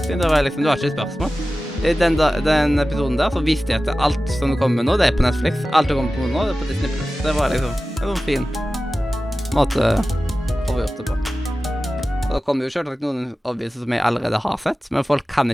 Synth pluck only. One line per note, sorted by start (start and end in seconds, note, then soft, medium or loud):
0.00 0.61 F#2 loud
0.00 0.60 A3 medium
0.23 1.19 C#4 loud
0.62 1.20 A3 medium
0.81 1.19 C#3 loud
1.00 1.19 F#3 medium
1.20 2.16 E3 medium
1.39 2.15 D#4 medium
1.78 2.74 E4 loud
2.16 2.74 D#4 medium
2.36 2.74 G#3 medium
2.55 2.74 B3 medium
2.74 3.71 A2 medium
2.94 3.70 A3 medium
3.32 4.29 C#4 medium
3.71 4.29 A3 medium
3.90 4.29 E3 medium
4.10 4.29 G#3 medium
4.29 5.26 B2 medium
4.49 5.25 B3 medium
4.87 5.84 D#4 loud
5.26 5.84 B3 medium
5.45 5.84 D#3 medium
5.65 5.84 F#3 medium
5.84 6.81 F#2 medium
6.03 6.80 A3 medium
6.42 7.39 C#4 loud
6.81 7.39 A3 medium
7.00 7.39 C#3 loud
7.19 7.39 F#3 medium
7.39 8.36 E3 medium
7.58 8.34 D#4 medium
7.97 8.94 E4 loud
8.35 8.94 D#4 medium
8.55 8.94 G#3 medium
8.74 8.94 B3 medium
8.94 9.90 A2 loud
9.13 9.89 A3 medium
9.52 10.49 C#4 medium
9.90 10.48 A3 medium
10.10 10.48 E3 medium
10.29 10.49 G#3 medium
10.49 11.45 B2 medium
10.68 11.44 B3 medium
11.06 12.03 D#4 loud
11.45 12.03 B3 medium
11.65 12.03 D#3 medium
11.84 12.03 F#3 medium
12.04 12.38 F#2 medium
12.23 12.38 A3 medium